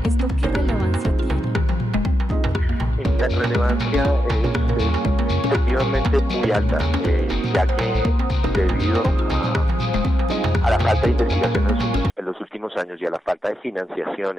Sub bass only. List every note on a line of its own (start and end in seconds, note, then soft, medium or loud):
0.44 0.73 F#1 medium
0.79 0.96 F2 medium
1.05 1.14 F1 medium
1.30 1.38 C2 loud
1.94 2.01 D#1 medium
2.44 2.73 F2 medium
2.80 2.97 A#1 loud
3.05 3.14 A#1 medium
3.30 3.39 F2 loud
3.94 4.01 G#1 medium
4.44 4.73 A#2 medium
4.80 4.96 D#2 medium
5.05 5.14 A#1 medium
5.30 5.38 F2 loud
5.94 6.01 G#1 medium
6.43 6.73 A#2 medium
6.80 6.97 D#2 loud
7.05 7.14 C2 loud
7.30 7.39 F#1 loud
7.94 8.01 A#1 medium
8.44 8.73 F#1 medium
8.80 8.97 F2 medium
9.05 9.14 F1 loud
9.30 9.39 C2 loud
9.94 10.01 D#1 medium
10.44 10.95 F2 medium
10.94 11.01 C2 loud
11.05 11.13 A#1 medium
11.30 11.38 F2 loud
11.94 12.01 G#1 medium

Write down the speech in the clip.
¿Esto qué relevancia tiene? Eh, la relevancia es em, efectivamente muy alta, eh, ya que debido a, a la falta de investigación en los, últimos años y a la falta de financiación